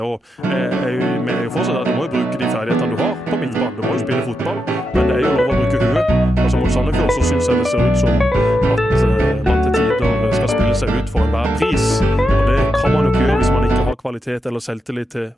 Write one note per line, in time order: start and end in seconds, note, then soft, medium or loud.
0.38 1.54 D2 soft
0.38 0.96 D3 soft
0.43 0.62 D3 medium
0.43 1.52 F#3 soft
0.43 0.63 F#3 medium
0.43 0.63 A3 medium
0.43 0.63 C#4 medium
0.43 1.58 E4 soft
0.43 0.63 F#4 medium
0.49 1.59 C#5 soft
0.72 0.82 D3 medium
0.72 0.82 F#3 medium
0.72 0.83 A3 medium
0.72 0.83 C#4 medium
0.72 0.83 F#4 medium
0.97 1.55 D3 soft
0.97 1.19 D3 medium
0.97 1.56 E3 soft
0.97 1.19 F#3 medium
0.97 1.20 A3 medium
0.97 1.56 D4 soft
0.97 1.57 A4 soft
1.01 1.20 C#4 medium
1.01 1.20 F#4 medium
1.28 1.39 D3 medium
1.28 1.39 F#3 medium
1.28 1.39 A3 medium
1.28 1.40 C#4 medium
1.28 1.40 F#4 medium
1.50 2.66 B2 medium
1.50 2.68 F#3 soft
1.56 1.76 B2 medium
1.56 1.76 F#3 medium
1.56 2.69 A3 soft
1.56 1.76 A3 medium
1.56 1.76 D#4 medium
1.56 2.71 D#4 soft
1.56 1.76 F#4 medium
1.61 2.72 C#5 medium
1.85 1.95 B2 medium
1.85 1.96 F#3 medium
1.85 1.96 A3 medium
1.85 1.96 D#4 medium
1.85 1.96 F#4 medium
2.13 2.32 B2 medium
2.13 2.33 F#3 medium
2.13 2.33 A3 medium
2.13 2.33 D#4 medium
2.13 2.33 F#4 medium
2.41 2.52 B2 medium
2.41 2.52 F#3 medium
2.41 2.52 A3 medium
2.41 2.52 D#4 medium
2.41 2.52 F#4 medium
2.69 3.82 E2 medium
2.69 3.81 E3 soft
2.69 2.89 E3 medium
2.69 3.83 G#3 soft
2.69 2.89 B3 medium
2.69 2.89 D4 medium
2.69 3.83 F#4 soft
2.69 2.90 G#4 medium
2.69 3.83 D5 medium
2.98 3.08 E3 medium
2.98 3.09 B3 medium
2.98 3.09 D4 medium
2.98 3.09 G#4 medium
3.26 3.45 E3 medium
3.26 3.46 B3 medium
3.26 3.46 D4 medium
3.26 3.46 G#4 medium
3.55 3.65 E3 medium
3.55 3.65 B3 medium
3.55 3.65 D4 medium
3.55 3.66 G#4 medium
3.82 4.95 A2 soft
3.82 4.01 A2 medium
3.82 4.02 C#3 medium
3.82 4.96 E3 soft
3.82 4.02 E3 medium
3.82 4.02 A3 medium
3.82 4.96 B3 soft
3.82 4.02 C#4 medium
3.82 4.96 G4 soft
3.82 4.02 G4 medium
3.82 4.95 C#5 medium
4.11 4.21 A2 medium
4.11 4.22 C#3 medium
4.11 4.22 E3 medium
4.11 4.22 A3 medium
4.11 4.22 C#4 medium
4.11 4.22 G4 medium
4.39 4.58 A2 medium
4.39 4.58 C#3 medium
4.39 4.58 E3 medium
4.39 4.59 A3 soft
4.39 4.59 C#4 medium
4.39 4.59 G4 medium
4.57 4.71 A5 soft
4.67 4.78 A2 medium
4.67 4.78 C#3 medium
4.67 4.78 E3 medium
4.67 4.78 A3 medium
4.67 4.78 C#4 medium
4.67 4.79 G4 medium
4.67 4.83 G5 soft
4.77 4.91 F#5 soft
4.86 5.00 E5 soft
4.94 5.40 D2 medium
4.94 5.14 D3 soft
4.94 5.14 F#3 medium
4.94 5.15 A3 medium
4.94 5.15 C#4 medium
4.94 5.10 D4 medium
4.94 5.11 F#4 medium
4.94 5.25 F#4 medium
4.94 5.15 F#4 medium
4.94 5.11 A4 medium
4.94 5.11 C#5 medium
5.23 5.34 D3 medium
5.23 5.34 F#3 medium
5.23 5.35 A3 medium
5.23 5.35 C#4 medium
5.23 5.39 D4 medium
5.23 5.39 F#4 medium
5.23 5.35 F#4 medium
5.23 5.38 A4 medium
5.23 5.39 A4 medium
5.23 5.39 C#5 medium
5.38 5.49 B4 medium
5.50 5.97 A1 medium
5.50 5.71 D3 medium
5.50 5.71 F#3 medium
5.50 5.71 A3 medium
5.50 5.72 C#4 medium
5.50 5.72 F#4 medium
5.50 5.95 C#5 medium
5.80 5.91 D3 medium
5.80 5.91 F#3 medium
5.80 5.91 A3 medium
5.80 5.92 C#4 medium
5.80 5.91 F#4 medium
5.96 6.23 D#5 loud
6.08 6.54 B1 medium
6.08 6.28 B2 medium
6.08 6.28 F#3 medium
6.08 6.28 A3 medium
6.08 6.28 D#4 medium
6.08 6.29 F#4 medium
6.37 6.47 B2 medium
6.37 6.48 F#3 medium
6.37 6.48 A3 medium
6.37 6.48 D#4 medium
6.37 6.48 F#4 medium
6.53 6.64 D#4 medium
6.53 6.64 F#4 medium
6.53 6.64 A4 medium
6.53 6.64 B4 medium
6.64 7.09 F#1 medium
6.64 6.84 B2 medium
6.64 6.84 F#3 medium
6.64 6.84 A3 medium
6.64 6.84 D#4 medium
6.64 6.85 F#4 medium
6.92 7.04 B2 medium
6.92 7.04 F#3 medium
6.92 7.04 A3 medium
6.92 7.21 D#4 medium
6.92 7.04 D#4 medium
6.92 7.21 F#4 soft
6.92 7.04 F#4 medium
6.92 7.21 A4 soft
6.92 7.21 B4 medium
7.09 7.19 B4 medium
7.20 7.66 E2 medium
7.20 7.41 E3 medium
7.20 7.41 B3 medium
7.20 7.63 D4 medium
7.20 7.41 D4 medium
7.20 7.63 E4 medium
7.20 7.63 G#4 medium
7.20 7.41 G#4 medium
7.20 7.67 B4 medium
7.20 7.64 B4 medium
7.50 7.60 E3 medium
7.50 7.61 B3 medium
7.50 7.61 D4 medium
7.50 7.61 G#4 medium
7.65 8.20 D5 medium
7.78 8.23 B1 medium
7.78 7.97 E3 medium
7.78 7.98 B3 medium
7.78 7.98 D4 medium
7.78 7.98 G#4 medium
8.06 8.17 E3 medium
8.06 8.17 B3 medium
8.06 8.17 D4 medium
8.06 8.18 G#4 medium
8.20 8.34 C#5 medium
8.32 8.57 A1 medium
8.32 8.53 C#3 medium
8.32 8.54 E3 medium
8.32 8.54 A3 medium
8.32 9.12 C#4 medium
8.32 8.54 C#4 medium
8.32 9.13 E4 medium
8.32 9.13 G4 medium
8.32 9.13 A4 medium
8.32 8.77 B4 medium
8.36 8.54 G4 medium
8.61 8.86 A1 medium
8.61 8.73 C#3 medium
8.61 8.73 E3 medium
8.61 8.74 A3 medium
8.61 8.74 C#4 medium
8.61 8.74 G4 medium
8.78 9.31 A4 medium
8.90 9.14 B1 medium
8.90 9.10 C#3 medium
8.90 9.10 E3 soft
8.90 9.11 A3 medium
8.90 9.11 C#4 medium
8.90 9.11 G4 medium
9.18 9.43 C#2 medium
9.18 9.30 C#3 medium
9.18 9.30 E3 medium
9.18 9.30 A3 medium
9.18 9.30 C#4 medium
9.18 9.31 G4 medium
9.46 9.92 D2 medium
9.46 9.66 D3 medium
9.46 9.66 F#3 medium
9.46 9.66 A3 medium
9.46 9.66 C#4 medium
9.46 9.76 F#4 medium
9.46 9.67 F#4 medium
9.74 9.86 D3 medium
9.74 9.86 F#3 medium
9.74 9.86 A3 medium
9.74 9.91 C#4 medium
9.74 9.87 C#4 medium
9.74 9.91 D4 medium
9.74 9.87 F#4 medium
9.74 9.91 F#4 medium
9.74 9.92 A4 medium
9.74 9.91 A4 medium
9.90 10.02 B4 medium
10.02 10.48 A1 medium
10.02 10.23 D3 medium
10.02 10.23 F#3 medium
10.02 10.23 A3 medium
10.02 10.23 C#4 medium
10.02 10.23 F#4 medium
10.02 10.48 C#5 medium
10.31 10.42 D3 medium
10.31 10.43 F#3 medium
10.31 10.43 A3 medium
10.31 10.43 C#4 medium
10.31 10.43 F#4 medium
10.48 10.59 A#3 medium
10.48 10.59 D4 medium
10.48 10.59 G4 medium
10.48 10.59 A4 medium
10.48 10.75 D5 medium
10.59 11.05 G1 medium
10.59 10.79 D3 medium
10.59 10.79 G3 medium
10.59 10.79 A#3 medium
10.59 10.80 D4 medium
10.59 10.80 A4 medium
10.87 10.99 D3 medium
10.87 10.99 G3 medium
10.87 10.99 A#3 medium
10.87 10.99 D4 medium
10.87 10.99 A4 medium
11.16 11.61 D2 medium
11.16 11.36 D3 medium
11.16 11.36 G3 soft
11.16 11.36 A#3 medium
11.16 11.36 D4 medium
11.16 11.36 A4 medium
11.44 11.55 D3 medium
11.44 11.55 G3 medium
11.44 11.56 A#3 medium
11.44 11.56 D4 medium
11.44 11.56 A4 medium
11.62 11.73 A4 medium
11.72 11.95 A1 medium
11.72 11.92 C#3 medium
11.72 11.93 E3 medium
11.72 11.93 A3 medium
11.72 11.93 C#4 medium
11.72 11.93 G4 medium
11.72 12.20 A4 medium
11.90 12.27 C#4 medium
11.90 12.27 E4 medium
11.90 12.27 G4 medium
11.90 12.27 A4 medium
12.00 12.25 F#1 medium
12.00 12.12 C#3 medium
12.00 12.12 E3 medium
12.00 12.12 A3 medium
12.00 12.12 C#4 medium
12.00 12.13 G4 medium
12.19 12.73 C#5 medium
12.28 12.53 G1 medium
12.28 12.49 C#3 medium
12.28 12.49 E3 medium
12.28 12.49 A3 medium
12.28 12.49 C#4 medium
12.28 12.49 G4 medium
12.57 12.81 A1 medium
12.57 12.68 C#3 medium
12.57 12.68 E3 medium
12.57 12.68 A3 medium
12.57 12.69 C#4 medium
12.57 12.69 G4 medium
12.74 12.86 C#5 medium
12.85 13.31 B1 medium
12.85 13.05 B2 medium
12.85 13.05 F#3 medium
12.85 13.05 A3 medium
12.85 13.05 D4 medium
12.85 13.06 F#4 medium
12.85 13.27 A4 medium
13.13 13.25 B2 medium
13.13 13.25 F#3 medium
13.13 13.25 A3 medium
13.13 13.25 D4 medium
13.13 13.25 F#4 medium
13.29 13.68 B3 medium
13.29 13.68 D4 medium
13.29 13.69 F#4 medium
13.29 13.82 A4 medium
13.29 13.69 A4 medium
13.41 13.87 F#1 medium
13.41 13.61 B2 medium
13.41 13.61 F#3 medium
13.41 13.61 A3 medium
13.41 13.61 D4 medium
13.41 13.61 F#4 medium
13.70 13.81 B2 medium
13.70 13.81 F#3 medium
13.70 13.81 A3 medium
13.70 13.81 D4 medium
13.70 13.82 F#4 medium
13.86 13.93 C#4 medium
13.86 13.93 D4 medium
13.86 13.93 F#4 medium
13.86 13.93 A4 medium